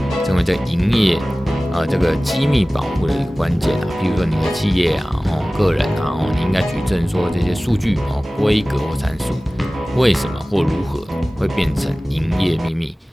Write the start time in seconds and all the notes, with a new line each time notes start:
Already playing: E3 B3 C#4 G#4
0.00 G#3 C#4 E4 B4
0.11 G#3 C#4 E4 B4 E5, closed hi-hat
0.25 C#2, muted clean electric guitar stroke, closed hi-hat
0.38 muted clean electric guitar stroke, kick, closed hi-hat
0.53 B1 G#3 C#4 E4 B4, closed hi-hat
0.65 muted clean electric guitar stroke, closed hi-hat
0.79 B1, muted clean electric guitar stroke, kick, closed hi-hat
0.92 C#2, muted clean electric guitar stroke, kick, snare
1.06 G#3 C#4 E4 B4, closed hi-hat
1.19 C2 G#3 C#4 E4 B4, open hi-hat
1.34 muted clean electric guitar stroke, closed hi-hat
1.46 C#2 E3 G#3 B3 C#4 E4 G#4 B4 E5, kick, closed hi-hat
1.60 muted clean electric guitar stroke, closed hi-hat
1.73 muted clean electric guitar stroke, closed hi-hat
1.88 C#3 G#3 C#4 E4 B4, closed hi-hat
2.00 G#3 C#4 E4 B4, kick, snare
2.15 C#2, muted clean electric guitar stroke, closed hi-hat
2.28 C#4 B4 E5, muted clean electric guitar stroke, closed hi-hat
2.41 E2 G#3 C#4 E4 B4, closed hi-hat
2.54 muted clean electric guitar stroke, kick, closed hi-hat
2.69 C#2, muted clean electric guitar stroke, closed hi-hat
2.81 E3 G#3 B3 C#4 E4 F#4 B4, closed hi-hat
2.89 G#4
2.95 C#2, muted clean electric guitar stroke, kick, closed hi-hat
3.08 C#3, muted clean electric guitar stroke, kick, snare
3.22 muted clean electric guitar stroke, closed hi-hat
3.36 C#2, open hi-hat
3.50 G1, muted clean electric guitar stroke, closed hi-hat
3.61 G#1 F#3 G#3 B3 D#4 F#4 G#4 B4 D#5, kick, closed hi-hat
3.77 muted clean electric guitar stroke, closed hi-hat
3.90 G#3 D#4 F#4 B4, closed hi-hat
4.04 G#2 G#3 D#4 F#4 B4, closed hi-hat
4.17 muted clean electric guitar stroke, kick, snare
4.32 G#1 G#3 D#4 F#4 B4, closed hi-hat
4.44 G#3 B3 D#4 F#4 G#4 B4 D#5, closed hi-hat
4.58 G#1, muted clean electric guitar stroke, closed hi-hat
4.71 muted clean electric guitar stroke, kick, closed hi-hat
4.86 F#1 G#3 D#4 F#4 B4, closed hi-hat
4.98 closed hi-hat
5.12 F#1, muted clean electric guitar stroke, kick, closed hi-hat
5.25 G#1, muted clean electric guitar stroke, kick, snare
5.38 G#3 D#4 F#4 B4, closed hi-hat
5.52 G1 G#3 D#4 F#4 B4, open hi-hat
5.66 muted clean electric guitar stroke, closed hi-hat
5.78 G#1 F#3 G#3 B3 D#4 F#4 G#4 B4 D#5, kick, high tom
5.95 muted clean electric guitar stroke
6.08 muted clean electric guitar stroke
6.21 G#2 G#3 D#4 F#4 B4, high tom
6.33 G#3 D#4 F#4 B4, kick, mid tom
6.49 G#1, muted clean electric guitar stroke
6.60 B3 G#4 D#5, muted clean electric guitar stroke, mid tom
6.75 B1 G#3 D#4 F#4 B4, mid tom
6.88 muted clean electric guitar stroke, kick
7.03 G#1, muted clean electric guitar stroke
7.15 F#3 G#3 B3 D#4 F#4 G#4 B4, mid tom
7.29 G#1, muted clean electric guitar stroke, mid tom
7.42 G#2, muted clean electric guitar stroke, kick
7.56 muted clean electric guitar stroke, floor tom
7.69 G#1, floor tom
7.83 C2, muted clean electric guitar stroke, floor tom
7.96 C#2 G#3 C#4 E4 B4, kick, closed hi-hat
8.10 muted clean electric guitar stroke, closed hi-hat
8.23 G#3 C#4 E4 B4, closed hi-hat
8.38 C#3 G#3 C#4 E4 B4, closed hi-hat
8.50 kick, snare
8.65 C#2 G#3 C#4 E4 B4, closed hi-hat
8.77 G#3 C#4 E4 B4, closed hi-hat
8.92 C#2, muted clean electric guitar stroke, closed hi-hat
9.05 muted clean electric guitar stroke, kick, closed hi-hat
9.19 B1 G#3 C#4 E4 B4, closed hi-hat
9.32 muted clean electric guitar stroke, closed hi-hat
9.46 B1, muted clean electric guitar stroke, kick, closed hi-hat
9.59 C#2, muted clean electric guitar stroke, kick, snare
9.72 G#3 C#4 E4 B4, closed hi-hat
9.86 C2 G#3 C#4 E4 B4, open hi-hat
10.01 closed hi-hat
10.13 C#2 G#3 C#4 E4 B4, kick, closed hi-hat
10.27 muted clean electric guitar stroke, closed hi-hat
10.41 muted clean electric guitar stroke, closed hi-hat
10.55 C#3 G#3 C#4 E4 B4, closed hi-hat
10.68 G#3 C#4 E4 B4, kick, snare
10.82 C#2, muted clean electric guitar stroke, closed hi-hat
10.95 muted clean electric guitar stroke, closed hi-hat
11.09 E2 G#3 C#4 E4 B4, closed hi-hat
11.22 muted clean electric guitar stroke, kick, closed hi-hat
11.37 C#2, muted clean electric guitar stroke, closed hi-hat
11.49 G#3 C#4 E4 B4, closed hi-hat
11.63 C#2, muted clean electric guitar stroke, kick, closed hi-hat
11.77 C#3, muted clean electric guitar stroke, kick, snare
11.90 muted clean electric guitar stroke, closed hi-hat
12.05 C#2, open hi-hat
12.19 G1, muted clean electric guitar stroke, closed hi-hat
12.31 G#1 G#3 D#4 F#4 B4, kick, closed hi-hat
12.45 muted clean electric guitar stroke, closed hi-hat
12.58 G#3 D#4 F#4 B4, closed hi-hat